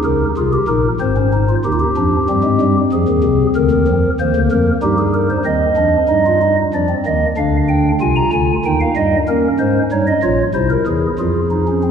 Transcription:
Already playing: D#4
0.04 C#2 C#3 A#4
0.37 C2 C3 F4 G#4
0.53 G4
0.68 A#1 A#2 D#4 A#4
1.00 G#1 G#2 C4 C5
1.16 C#4
1.33 D#4
1.49 F4
1.65 D#2 D#3 D#4 G4
1.73 F4
1.79 G4
1.97 F2 F3 D4
2.29 G2 G3 C4
2.44 G#2 G#3
2.61 G2 G3
2.93 F2 F3 G#4
3.08 D#2 D#3
3.24 C2 C3
3.56 D2 D3 A#4
3.71 D#2 D#3
3.88 F2 F3
4.20 D#2 D#3 A#3 C5
4.36 D2 D3
4.52 F2 F3 A#4
4.82 G2 G3 D#4 G4
4.98 G#4
5.14 A#4
5.30 C5
5.45 D#2 D#3 C4 D#5
5.77 F2 F3 D4
6.08 G2 G3 D#4
6.26 F4
6.42 D#4
6.74 F2 F3 D4 D5
6.89 C4
7.06 D#2 D#3 A#3 D#5
7.37 D2 D3 D4 F5
7.68 G5
8.01 C2 C3 F4 G#5
8.16 A#5
8.33 D2 D3 G#5
8.65 D#2 D#3 D#4 G5
8.81 F5
8.96 G2 G3 D#5
9.28 A#3 C#4 A#4
9.59 G#2 G#3 C5
9.92 G2 G3 D#4 C#5
10.07 D#5
10.23 A#1 A#2 F4 C#5
10.54 C2 C3 E4 C5
10.70 A#4
10.86 E2 E3 G#4
11.19 F2 F3 F4 G#4
11.51 D#4
11.67 C#4
11.83 C4

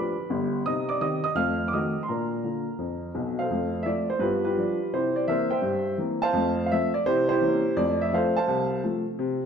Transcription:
Already playing: F3 D4 G4 B4 B5
0.30 G1 G2
0.66 C3 D#4 D#5 D#6
0.89 D5 D6
1.01 D#3 C4 G4 D#5 D#6
1.24 D#5 D#6
1.35 F2 A3 F5 F6
1.68 D6
1.73 D#3 A3 F#4 D#5 D#6
2.03 C6
2.08 A#2 D4 A#4 A#5
2.44 D3 A#3 F4
2.79 F2
3.15 B1 B2
3.39 A4 C5 F5
3.50 F2 A3
3.83 F3 A3 F4 D5 E5
4.10 C5
4.19 G2 B3 F4 G4 B4
4.45 F4 G4 B4
4.57 F3 G3 D4
4.94 C3 E4 G4 C5
5.16 D5
5.28 E3 A#3 C4 A#4 C5 E5
5.51 C5 E5 G5
5.62 G2
5.98 E3 A#3 C4
6.22 C5 F5 A5
6.33 F2 A3
6.66 F5
6.72 F3 A3 C4 E5
6.94 D5
7.06 C3 E4 G4 C5
7.29 E4 G4 C5
7.41 E3 A#3 C#4
7.77 F2 A3 D5
8.01 E5
8.13 F3 A3 C4 A4 C5 F5
8.36 C5 F5 A5
8.47 C2
8.84 F3 A3 C4
9.19 C3

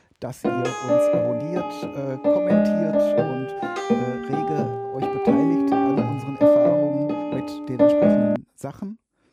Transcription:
0.44 A#2 F4
0.65 G#4
0.88 D4
1.13 F3
1.56 G#4
1.82 F2
2.24 D4
2.50 F3 G#3
2.93 D4
3.17 D#3 G4
3.62 F4
3.76 G4
3.90 A#3
4.33 G4
4.58 A#2
5.02 G4
5.27 A#3 C#4
5.72 G4
5.97 A#2 G#4
6.41 D4
6.65 F3
7.09 G#4
7.32 F2
7.79 D4
8.02 F3 G#3

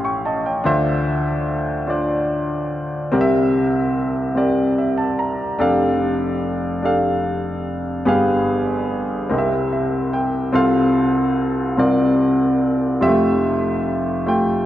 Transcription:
Already playing: A1 A2 C#4 G4 A4 F5 G5 C6
0.05 G5 C#6
0.25 D#5 A5
0.46 C#5 G5
0.64 D2 D3 D4 F4 C5 E5
1.87 D4 F4 C5 D5
3.12 C2 C3 C4 G4 A#4 D5
3.21 E5
4.35 C4 G4 A#4 D5
4.78 E5
4.98 A5
5.19 A#5
5.58 F1 F2 D4 G4 A4 F5
6.82 D4 G4 A4 F5
8.05 G1 G2 B3 G4 G#4 F5
9.29 C2 C3 C4 G4 A#4 D#5
9.38 E5
9.72 E5
10.13 G5
10.52 C2 C3 C4 F4 A4 F5
11.77 C2 C3 C4 F4 A#4 D5
13.01 F1 F2 G3 F4 G4 E5
13.08 A3
14.26 A3 F4 G4 G5

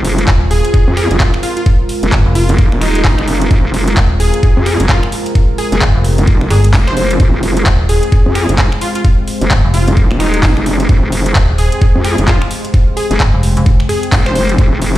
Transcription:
Already playing: F1 G#3 C4 F4 A#4
0.05 open hi-hat
0.18 closed hi-hat
0.28 D#1, kick, clap, closed hi-hat
0.51 G#4, open hi-hat
0.65 closed hi-hat
0.74 kick, closed hi-hat
0.88 F2
0.97 G#4, finger snap, open hi-hat
1.11 F1, closed hi-hat
1.20 kick, clap, closed hi-hat
1.34 finger snap
1.43 F4, open hi-hat
1.57 F4, closed hi-hat
1.66 kick, closed hi-hat
1.89 open hi-hat
2.03 F1, closed hi-hat
2.12 G1, kick, clap, closed hi-hat
2.26 F1
2.35 F4, open hi-hat
2.49 F1, closed hi-hat
2.58 kick, closed hi-hat
2.72 D#1, finger snap
2.81 D#4, finger snap, open hi-hat
2.95 closed hi-hat
3.05 kick, clap, open hi-hat
3.18 F1, finger snap
3.28 open hi-hat
3.41 closed hi-hat
3.51 F1, kick, closed hi-hat
3.74 open hi-hat
3.88 closed hi-hat
3.97 D#1, kick, clap, closed hi-hat
4.20 G#4, open hi-hat
4.34 closed hi-hat
4.43 kick, closed hi-hat
4.57 F2
4.66 G#4, finger snap, open hi-hat
4.80 F1, closed hi-hat
4.89 F4, kick, clap, closed hi-hat
5.03 finger snap
5.12 open hi-hat
5.26 closed hi-hat
5.35 kick, closed hi-hat
5.58 G#4, open hi-hat
5.72 F1 G#4, closed hi-hat
5.81 G1, kick, clap, closed hi-hat
5.95 F1
6.04 open hi-hat
6.18 F1, closed hi-hat
6.27 kick, closed hi-hat
6.41 finger snap
6.50 G1 G#4, finger snap, open hi-hat
6.64 closed hi-hat
6.74 F1, kick, clap, open hi-hat
6.87 C5, finger snap
6.97 C5, open hi-hat
7.11 closed hi-hat
7.20 F1 C5 G5, kick, closed hi-hat
7.43 open hi-hat
7.57 closed hi-hat
7.66 D#1, kick, clap, closed hi-hat
7.89 G#4, open hi-hat
8.03 closed hi-hat
8.12 kick, closed hi-hat
8.26 F2
8.35 G#4, finger snap, open hi-hat
8.49 F1, closed hi-hat
8.58 kick, clap, closed hi-hat
8.72 finger snap
8.81 F4, open hi-hat
8.95 F4, closed hi-hat
9.05 kick, closed hi-hat
9.28 open hi-hat
9.41 F1, closed hi-hat
9.51 G1, kick, clap, closed hi-hat
9.65 F1
9.74 F4, open hi-hat
9.88 F1, closed hi-hat
9.97 kick, closed hi-hat
10.11 D#1, finger snap
10.20 D#4, finger snap, open hi-hat
10.34 closed hi-hat
10.43 kick, clap, open hi-hat
10.57 F1, finger snap
10.66 open hi-hat
10.80 closed hi-hat
10.89 F1, kick, closed hi-hat
11.12 open hi-hat
11.26 closed hi-hat
11.35 D#1, kick, clap, closed hi-hat
11.58 G#4, open hi-hat
11.72 closed hi-hat
11.81 kick, closed hi-hat
11.95 F2
12.04 G#4, finger snap, open hi-hat
12.18 F1, closed hi-hat
12.28 F4, kick, clap, closed hi-hat
12.42 finger snap
12.51 open hi-hat
12.65 closed hi-hat
12.74 kick, closed hi-hat
12.97 G#4, open hi-hat
13.11 F1 G#4, closed hi-hat
13.20 G1, kick, clap, closed hi-hat
13.34 F1
13.43 open hi-hat
13.57 F1, closed hi-hat
13.66 kick, closed hi-hat
13.80 finger snap
13.89 G#4, finger snap, open hi-hat
14.03 closed hi-hat
14.12 F1, kick, clap, open hi-hat
14.26 C5, finger snap
14.35 C5, open hi-hat
14.49 closed hi-hat
14.58 F1 A#4, kick, closed hi-hat
14.82 open hi-hat

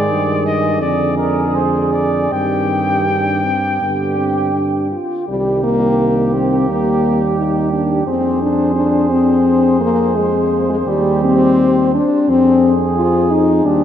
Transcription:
Already playing: G#2 D#3 G#3 G#4 D5
0.11 G2
0.46 D#5
0.81 F2 D3 G#3 G#4 D5
1.17 A#4
1.55 C5
1.93 D5
2.31 G2 D#3 C4 G4 G5
3.06 D4
3.44 C4
3.81 G2 D3 B3 G4
4.18 C4
4.55 D4
4.92 F4
5.28 C2 D#3 G3 G4
5.64 A#3
6.34 C4
6.69 D#2 G3 A#3
7.38 D#4
7.73 D4
8.06 F2 F3 C4 G#4 C5
8.42 D4
8.76 D4
9.10 C4
9.81 A#3
10.16 G#3
10.69 G#3
10.87 D#2 G3 G4
11.24 C4
11.95 D4
12.29 F2 F3 C4 G#4
12.97 F4
13.31 D#4
13.64 D#2 G3 D4 G4 C5

